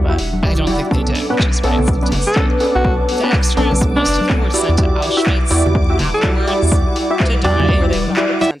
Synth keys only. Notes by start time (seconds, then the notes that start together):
0.09 E4 F#4 G4 E5
0.42 E4 F#4 G4 D5
0.67 E4 F#4 G4 D5
0.91 B3 C#4 D4 A4
1.30 B3 C#4 D4 B4
1.64 B3 C#4 D4 A4
2.02 B3 C#4 D4 B4
2.36 B3 C#4 D4 A4
2.60 B3 C#4 D4 A4
2.84 B3 C#4 D4 A4
3.23 B3 C#4 D4 B4
3.57 B3 C#4 D4 A4
3.96 B3 C#4 D4 B4
4.30 B3 C#4 D4 A4
4.54 E4 F#4 G4 D5
4.78 E4 F#4 G4 D5
5.17 E4 F#4 G4 E5
5.50 E4 F#4 G4 D5
5.89 E4 F#4 G4 E5
6.23 E4 F#4 G4 D5
6.47 E4 F#4 G4 D5
6.71 E4 F#4 G4 D5
7.10 E4 F#4 G4 E5
7.44 E4 F#4 G4 D5
7.83 E4 F#4 G4 E5
8.17 E4 F#4 G4 D5
8.41 E4 F#4 G4 D5